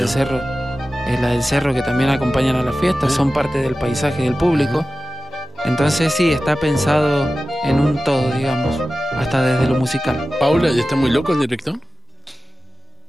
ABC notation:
X:1
M:4/4
L:1/16
Q:1/4=126
K:Gm
V:1 name="Bandoneon"
f6 g a4- a g2 ^f2- | ^f2 e4 d4- d c3 d g- | g12 g2 f2- | f2 e3 d d3 e f3 g f2- |
f e f3 g f3 e f3 g f2- | f e g3 f e3 d c3 e d2 |]
V:2 name="Violin section"
c6 e e4- e e2 d2- | d2 A4 A4- A A3 B d- | d12 d2 d2- | d2 c3 B B3 c d3 e B2- |
B c d3 e d3 c d3 e d2- | d c e3 d c3 B A3 c A2 |]
V:3 name="Grand piano" clef=bass
[C,,C,E,B,CG]16 | [D,,D,^F,A,^FA]16 | [G,,,G,,G,B,DA]16 | [G,,,G,,F,B,DG]2 z2 [D,,D,F,B,DG]2 z2 [G,,,G,,F,B,DG]2 z2 [D,,D,F,B,DG]2 z2 |
[E,,E,G,B,G]2 z2 [B,,,B,,E,G,B,G]2 z2 [E,,E,G,B,G]2 z2 [B,,,B,,E,G,B,G]2 z2 | [E,,E,CDG]2 z2 [E,,E,CDG]2 z2 [E,,E,CDG]2 z2 [E,,E,CDG]2 z2 |]
V:4 name="Double bass" clef=bass
C,,16 | D,,16 | G,,,8 z8 | G,,,2 z2 D,,2 z2 G,,,2 z2 D,,2 z2 |
E,,2 z2 B,,,2 z2 E,,2 z2 B,,,2 z2 | E,,2 z2 E,,2 z2 E,,2 z2 E,,2 z2 |]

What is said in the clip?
del cerro, eh, las del cerro que también acompañan a las fiestas, Sí. son parte del paisaje del público. Entonces sí, está pensado en un todo, digamos, hasta desde lo musical. Paula, ¿está muy loco el director?